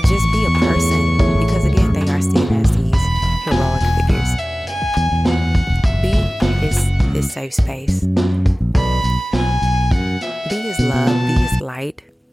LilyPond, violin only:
\new Staff \with { instrumentName = "Violin" } { \time 5/4 \key e \mixolydian \tempo 4 = 103 cis'''1 r4 | b''4 gis''4 fis''8 e''8 gis''4 fis''4 | e''4 fis''4 r2. | b''4 gis''4 fis''8 e''8 fis''4 a''4 | }